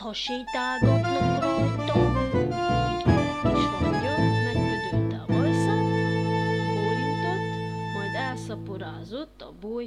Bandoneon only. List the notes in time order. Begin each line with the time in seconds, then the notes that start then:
0.27 G#5
0.47 A5
0.85 E5
1.04 F5
1.41 E5
1.78 D5
2.15 C5
2.34 B4
2.51 F5
3.08 G#5
3.17 D5
3.45 E5
3.54 D5
3.82 E5
3.93 G#5
4.02 A5
5.32 A5